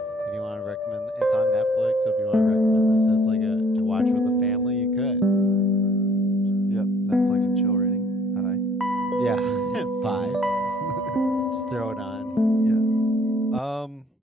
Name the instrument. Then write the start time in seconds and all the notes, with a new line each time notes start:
tine electric piano
Already playing: D5
1.22 C5
2.34 A3
4.00 B3
5.22 G3
7.12 B3
8.81 B5
9.12 B4
10.35 D5
10.43 B5
11.16 C4
12.37 A3